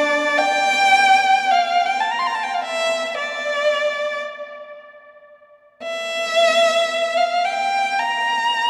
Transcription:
0.00 0.36 D4 medium
0.00 0.37 D5 medium
0.38 1.50 G5 medium
1.51 1.84 F5 medium
1.86 1.99 G5 medium
2.00 2.10 A5 medium
2.11 2.19 A#5 medium
2.19 2.26 C6 medium
2.27 2.34 A#5 medium
2.35 2.43 A5 medium
2.43 2.52 G5 medium
2.54 2.64 F5 medium
2.62 3.17 E5 medium
3.18 4.21 D5 medium
5.84 7.14 E5 medium
7.17 7.45 F5 medium
7.45 7.99 G5 medium
7.99 8.70 A#5 medium

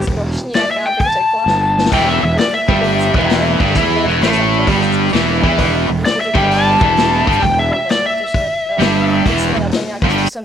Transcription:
0.07 0.36 E1 medium
0.07 kick medium
0.07 open hi-hat soft
0.53 0.69 D5 medium
0.53 snare loud
0.53 open hi-hat medium
0.71 0.85 E5 medium
0.86 0.99 G5 medium
1.00 1.89 A5 medium
1.00 kick medium
1.00 open hi-hat medium
1.46 1.88 G1 medium
1.46 snare medium
1.78 snare medium
1.86 snare loud
1.92 2.20 E1 medium
1.92 2.21 E2 medium
1.92 2.22 E3 medium
1.92 2.07 G5 medium
1.92 kick loud
1.92 open hi-hat medium
1.92 crash medium
2.09 2.22 E5 loud
2.23 2.37 E1 medium
2.23 2.35 E2 medium
2.23 2.38 E5 medium
2.38 2.53 D5 medium
2.38 snare loud
2.38 open hi-hat medium
2.54 3.87 E5 medium
2.68 3.11 G1 medium
2.68 3.13 G2 medium
2.68 3.14 G3 loud
2.68 kick loud
2.84 open hi-hat medium
3.14 3.57 E1 medium
3.14 3.59 E2 medium
3.14 3.60 E3 loud
3.14 kick loud
3.29 snare loud
3.29 open hi-hat medium
3.60 3.74 G1 medium
3.60 3.75 G2 medium
3.60 3.75 G3 loud
3.60 kick loud
3.76 4.04 E2 medium
3.76 4.05 E3 medium
3.76 4.06 E4 medium
3.76 kick loud
3.76 open hi-hat medium
4.05 4.20 E1 medium
4.05 4.21 E2 medium
4.05 4.21 E3 medium
4.21 4.64 A1 loud
4.21 4.67 A2 loud
4.21 4.68 A3 loud
4.21 snare loud
4.21 open hi-hat soft
4.67 5.10 G1 medium
4.67 5.13 G2 medium
4.67 5.13 G3 loud
4.67 kick medium
4.67 open hi-hat medium
5.13 5.42 E1 medium
5.13 5.43 E2 medium
5.13 5.42 E3 loud
5.13 snare loud
5.13 open hi-hat medium
5.43 5.58 E2 loud
5.43 5.58 E3 loud
5.43 5.59 E4 loud
5.43 kick loud
5.59 5.87 E1 medium
5.59 5.89 E2 medium
5.59 5.89 E3 medium
5.59 kick loud
5.59 open hi-hat medium
5.90 6.04 E1 medium
5.90 6.02 E2 medium
6.05 6.20 D5 loud
6.05 snare loud
6.05 open hi-hat medium
6.21 6.35 E5 medium
6.34 6.78 G1 medium
6.34 6.80 G2 loud
6.34 6.80 G3 loud
6.34 6.51 G5 medium
6.34 kick loud
6.51 7.41 A5 medium
6.51 open hi-hat medium
6.80 7.24 E1 medium
6.80 7.26 E2 medium
6.80 7.26 E3 loud
6.80 kick loud
6.97 snare loud
6.97 open hi-hat medium
7.27 7.42 G1 loud
7.27 7.41 G2 medium
7.27 7.43 G3 loud
7.27 kick loud
7.42 7.71 E1 medium
7.42 7.67 E2 medium
7.42 7.57 G5 medium
7.42 kick medium
7.42 open hi-hat medium
7.59 7.72 E5 medium
7.73 7.88 E5 medium
7.89 8.05 D5 medium
7.89 snare loud
7.89 open hi-hat medium
8.06 9.38 E5 loud
8.34 kick medium
8.34 open hi-hat medium
8.79 9.22 G1 medium
8.79 9.25 G2 medium
8.79 9.25 G3 medium
8.79 snare loud
8.79 open hi-hat medium
9.25 9.54 E1 medium
9.25 9.56 E2 medium
9.25 9.56 E3 loud
9.25 kick medium
9.25 open hi-hat medium
9.56 9.71 E1 medium
9.56 9.69 E2 medium
9.71 snare loud
9.71 open hi-hat medium
10.02 10.30 G1 medium
10.02 10.30 G2 medium
10.02 10.30 G3 loud
10.02 kick loud
10.18 open hi-hat medium

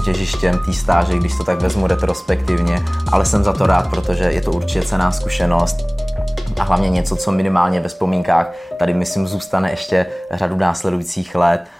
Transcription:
0.00 0.32 D#1 loud
0.00 0.31 D#6 medium
0.04 closed hi-hat medium
0.14 snare loud
0.14 closed hi-hat medium
0.24 closed hi-hat medium
0.33 0.64 D#1 loud
0.33 0.49 D6 medium
0.33 snare loud
0.33 closed hi-hat medium
0.43 closed hi-hat medium
0.53 0.68 D#6 medium
0.53 closed hi-hat medium
0.63 0.72 D#2 loud
0.72 0.91 D#1 loud
0.72 closed hi-hat medium
0.92 1.20 C2 loud
0.92 1.07 C6 loud
0.92 closed hi-hat medium
1.02 closed hi-hat medium
1.11 1.27 D6 medium
1.11 closed hi-hat medium
1.21 1.40 C2 loud
1.21 closed hi-hat medium
1.31 1.47 C6 medium
1.31 closed hi-hat medium
1.41 closed hi-hat medium
1.50 1.87 D6 medium
1.60 1.88 C2 loud
1.60 closed hi-hat medium
1.70 snare loud
1.70 closed hi-hat medium
1.80 closed hi-hat medium
1.89 2.08 C2 loud
1.89 2.04 D#6 medium
1.89 closed hi-hat medium
1.99 closed hi-hat medium
2.09 2.45 C6 medium
2.09 closed hi-hat medium
2.28 2.47 C2 loud
2.28 closed hi-hat medium
2.47 2.76 C2 loud
2.47 2.63 D#6 medium
2.47 closed hi-hat medium
2.58 closed hi-hat medium
2.67 2.83 D6 medium
2.67 closed hi-hat medium
2.77 3.05 D#2 loud
2.77 closed hi-hat medium
2.86 3.02 D#6 medium
2.86 closed hi-hat medium
2.93 closed hi-hat medium
3.00 closed hi-hat soft
3.06 3.25 C2 loud
3.06 3.43 D#6 medium
3.06 open hi-hat medium
3.16 closed hi-hat medium
3.26 3.54 C2 loud
3.26 closed hi-hat medium
3.35 kick medium
3.35 closed hi-hat medium
3.45 3.61 D6 medium
3.45 closed hi-hat medium
3.55 3.83 C3 loud
3.55 closed hi-hat medium
3.65 3.80 D#6 medium
3.65 kick loud
3.65 closed hi-hat medium
3.69 closed hi-hat medium
3.74 closed hi-hat medium
3.79 closed hi-hat medium
3.84 4.03 C2 loud
3.84 4.00 C6 medium
3.84 closed hi-hat soft
3.94 snare loud
3.94 closed hi-hat medium
4.04 4.32 F1 loud
4.04 4.20 C5 loud
4.04 closed hi-hat medium
4.13 closed hi-hat soft
4.23 4.39 D5 medium
4.23 closed hi-hat medium
4.33 4.54 F1 loud
4.33 closed hi-hat medium
4.43 4.58 C5 medium
4.43 closed hi-hat medium
4.52 4.71 F2 loud
4.52 closed hi-hat medium
4.62 4.99 D5 medium
4.72 5.00 F1 loud
4.72 closed hi-hat medium
4.82 snare loud
4.82 closed hi-hat medium
4.91 closed hi-hat medium
5.01 5.38 F1 loud
5.01 5.16 D#5 medium
5.01 closed hi-hat medium
5.11 closed hi-hat medium
5.20 5.57 C5 medium
5.20 closed hi-hat medium
5.40 5.59 F1 loud
5.40 closed hi-hat medium
5.59 6.16 D#1 loud
5.59 5.75 D#5 medium
5.59 closed hi-hat medium
5.69 closed hi-hat soft
5.79 5.94 D5 medium
5.79 closed hi-hat medium
5.89 closed hi-hat medium
5.98 6.14 D#5 medium
5.98 closed hi-hat medium
6.08 closed hi-hat medium
6.18 6.55 D#1 loud
6.18 6.54 D#5 medium
6.28 closed hi-hat medium
6.37 snare loud
6.37 closed hi-hat medium
6.47 closed hi-hat medium
6.57 6.88 D#1 loud
6.57 6.72 D5 medium
6.57 snare medium
6.57 closed hi-hat medium
6.67 closed hi-hat medium
6.76 6.92 D#5 medium
6.76 closed hi-hat medium
6.86 6.95 D#2 loud
6.96 7.14 D#1 loud
6.96 closed hi-hat medium
7.15 7.31 C5 medium
7.35 7.51 D5 medium
7.55 7.70 C5 medium
7.73 8.10 D5 medium
8.12 8.28 D#5 medium
8.32 8.69 C5 medium
8.71 8.86 D#5 medium
8.90 9.06 D5 medium
9.10 9.25 D#5 medium
9.31 9.67 D#5 medium
9.69 9.84 D5 medium
9.88 10.04 D#5 medium
10.07 10.23 C5 medium

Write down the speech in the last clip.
těžištěm té stáže, když to tak vezmu retrospektivně, ale jsem za to rád, protože je to určitě cená zkušenost a hlavně něco, co minimálně ve vzpomínkách tady, myslím, zůstane ještě řadu následujících let